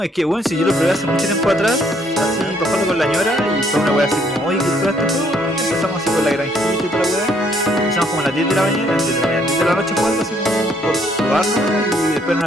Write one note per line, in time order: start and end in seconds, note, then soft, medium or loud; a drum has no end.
0.46 1.18 C#4 medium
0.46 1.18 B4 medium
0.46 1.18 E5 medium
0.46 kick loud
0.70 0.82 C#3 medium
0.70 0.82 E4 medium
0.70 0.82 G#4 medium
0.70 0.82 B4 medium
0.70 0.82 C#5 medium
0.70 0.82 E5 loud
0.70 open hi-hat loud
0.94 kick loud
1.07 1.17 E3 medium
1.07 1.17 E4 medium
1.07 1.17 G#4 medium
1.07 1.17 B4 medium
1.07 1.17 C#5 medium
1.07 1.17 E5 medium
1.19 2.40 E4 medium
1.19 2.39 C#5 medium
1.19 3.12 G#5 medium
1.19 open hi-hat loud
1.43 1.55 E3 medium
1.43 1.55 E4 medium
1.43 1.55 G#4 medium
1.43 1.55 B4 medium
1.43 1.55 C#5 medium
1.43 1.55 E5 loud
1.43 kick loud
1.68 open hi-hat loud
1.81 1.98 E3 medium
1.81 1.98 E4 medium
1.81 1.98 G#4 medium
1.81 1.98 B4 medium
1.81 1.98 C#5 medium
1.81 1.98 E5 medium
1.92 kick loud
2.16 2.29 A3 medium
2.16 2.29 E4 medium
2.16 2.29 G#4 medium
2.16 2.29 B4 medium
2.16 2.29 C#5 medium
2.16 2.29 G#5 medium
2.16 open hi-hat loud
2.41 3.13 A4 medium
2.41 3.13 C#6 medium
2.41 kick loud
2.65 2.77 A3 medium
2.65 2.77 E4 medium
2.65 2.77 G#4 medium
2.65 2.77 A4 medium
2.65 2.77 C#5 medium
2.65 2.77 E5 loud
2.65 open hi-hat loud
2.90 kick loud
3.03 3.13 E4 medium
3.03 3.13 G#4 medium
3.03 3.13 A4 medium
3.03 3.13 C#5 medium
3.03 3.13 E5 medium
3.14 4.35 G#4 medium
3.14 4.35 F#5 medium
3.14 4.35 B5 medium
3.14 open hi-hat loud
3.38 3.50 G#3 medium
3.38 3.50 D#4 medium
3.38 3.50 F#4 medium
3.38 3.50 G#4 medium
3.38 3.50 B4 medium
3.38 3.51 D#5 loud
3.38 kick loud
3.63 open hi-hat loud
3.76 3.94 G#3 medium
3.76 3.94 D#4 medium
3.76 3.94 F#4 medium
3.76 3.94 G#4 medium
3.76 3.94 B4 medium
3.76 3.94 D#5 medium
3.76 kick medium
3.87 kick loud
4.11 4.24 D#4 medium
4.11 4.24 F#4 medium
4.11 4.24 G#4 medium
4.11 4.24 B4 medium
4.11 4.24 G#5 medium
4.11 open hi-hat loud
4.36 5.08 C#4 medium
4.36 5.08 B4 medium
4.36 5.08 E5 medium
4.36 kick loud
4.60 4.72 C#3 medium
4.60 4.72 E4 medium
4.60 4.72 G#4 medium
4.60 4.72 B4 medium
4.60 4.72 C#5 medium
4.60 4.72 E5 loud
4.60 open hi-hat loud
4.85 kick loud
4.98 5.08 E3 medium
4.98 5.08 E4 medium
4.98 5.08 G#4 medium
4.98 5.08 B4 medium
4.98 5.08 C#5 medium
4.98 5.08 E5 medium
5.09 6.30 E4 medium
5.09 6.30 C#5 medium
5.09 7.02 G#5 medium
5.09 open hi-hat loud
5.33 5.46 E3 medium
5.33 5.46 E4 medium
5.33 5.46 G#4 medium
5.33 5.46 B4 medium
5.33 5.46 C#5 medium
5.33 5.46 E5 loud
5.33 kick loud
5.58 open hi-hat loud
5.71 5.89 E3 medium
5.71 5.89 E4 medium
5.71 5.89 G#4 medium
5.71 5.89 B4 medium
5.71 5.89 C#5 medium
5.71 5.89 E5 medium
5.82 kick loud
6.07 6.19 A3 medium
6.07 6.19 E4 medium
6.07 6.19 G#4 medium
6.07 6.19 B4 medium
6.07 6.19 C#5 medium
6.07 6.19 G#5 medium
6.07 open hi-hat loud
6.31 7.03 A4 medium
6.31 7.03 C#6 medium
6.31 kick loud
6.55 6.68 A3 medium
6.55 6.68 E4 medium
6.55 6.67 G#4 medium
6.55 6.68 A4 medium
6.55 6.68 C#5 medium
6.55 6.68 E5 loud
6.55 open hi-hat loud
6.80 kick loud
6.93 7.03 E4 medium
6.93 7.03 G#4 medium
6.93 7.03 A4 medium
6.93 7.03 C#5 medium
6.93 7.03 E5 medium
7.04 8.25 G#4 medium
7.04 8.25 F#5 medium
7.04 8.25 B5 medium
7.04 open hi-hat loud
7.28 7.41 G#3 medium
7.28 7.41 D#4 medium
7.28 7.41 F#4 medium
7.28 7.41 G#4 medium
7.28 7.41 B4 medium
7.28 7.41 D#5 loud
7.28 kick loud
7.53 open hi-hat loud
7.66 7.84 G#3 medium
7.66 7.84 D#4 medium
7.66 7.84 F#4 medium
7.66 7.84 G#4 medium
7.66 7.84 B4 medium
7.66 7.84 D#5 medium
7.66 kick medium
7.77 kick loud
8.02 8.14 D#4 medium
8.02 8.14 F#4 medium
8.02 8.14 G#4 medium
8.02 8.14 B4 medium
8.02 8.14 G#5 medium
8.02 open hi-hat loud
8.26 8.99 C#4 medium
8.26 8.99 B4 medium
8.26 8.99 E5 medium
8.26 kick loud
8.50 8.63 C#3 medium
8.50 8.63 E4 medium
8.50 8.63 G#4 medium
8.50 8.63 B4 medium
8.50 8.63 C#5 medium
8.50 8.63 E5 loud
8.50 open hi-hat loud
8.75 kick loud
8.88 8.98 E3 medium
8.88 8.98 E4 medium
8.88 8.98 G#4 medium
8.88 8.98 B4 medium
8.88 8.98 C#5 medium
8.88 8.98 E5 medium
8.99 10.20 E4 medium
8.99 10.20 C#5 medium
8.99 10.93 G#5 medium
8.99 open hi-hat loud
9.24 9.36 E3 medium
9.24 9.36 E4 medium
9.24 9.36 G#4 medium
9.24 9.36 B4 medium
9.24 9.36 C#5 medium
9.24 9.36 E5 loud
9.24 kick loud
9.48 open hi-hat loud
9.61 9.79 E3 medium
9.61 9.79 E4 medium
9.61 9.79 G#4 medium
9.61 9.79 B4 medium
9.61 9.79 C#5 medium
9.61 9.79 E5 medium
9.72 kick loud
9.97 10.09 A3 medium
9.97 10.09 E4 medium
9.97 10.09 G#4 medium
9.97 10.09 B4 medium
9.97 10.09 C#5 medium
9.97 10.09 G#5 medium
9.97 open hi-hat loud
10.21 10.94 A4 medium
10.21 10.94 C#6 medium
10.21 kick loud
10.45 10.58 A3 loud
10.45 10.58 E4 medium
10.45 10.58 G#4 medium
10.45 10.58 A4 medium
10.45 10.58 C#5 medium
10.45 10.58 E5 loud
10.45 open hi-hat loud
10.70 kick loud
10.83 10.93 E4 medium
10.83 10.93 G#4 medium
10.83 10.93 A4 medium
10.83 10.93 C#5 medium
10.83 10.93 E5 medium
10.94 12.15 G#4 medium
10.94 12.15 F#5 medium
10.94 12.15 B5 medium
10.94 open hi-hat loud
11.19 11.31 G#3 medium
11.19 11.31 D#4 medium
11.19 11.31 F#4 medium
11.19 11.31 G#4 medium
11.19 11.31 B4 medium
11.19 11.31 D#5 loud
11.19 kick loud
11.43 open hi-hat loud
11.56 11.74 G#3 medium
11.56 11.74 D#4 medium
11.56 11.74 F#4 medium
11.56 11.74 G#4 medium
11.56 11.74 B4 medium
11.56 11.74 D#5 medium
11.56 kick medium
11.68 kick loud
11.92 12.04 D#4 medium
11.92 12.04 F#4 medium
11.92 12.04 G#4 medium
11.92 12.04 B4 medium
11.92 12.04 G#5 medium
11.92 open hi-hat loud
12.16 12.43 C#4 medium
12.16 12.43 B4 medium
12.16 12.43 E5 medium
12.16 kick loud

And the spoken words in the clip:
es que bueno, si yo lo probé hace mucho tiempo atrás, así para jugarlo con la ñora, y fue una wea así como, oye, ¿quieres probar este juego? Ah, ya empezamos así con la granjita y toda la wea. Empezamos como a las 10 de la mañana, 10 de la mañana, 10 de la noche jugando así como por probar nomás, y después no nos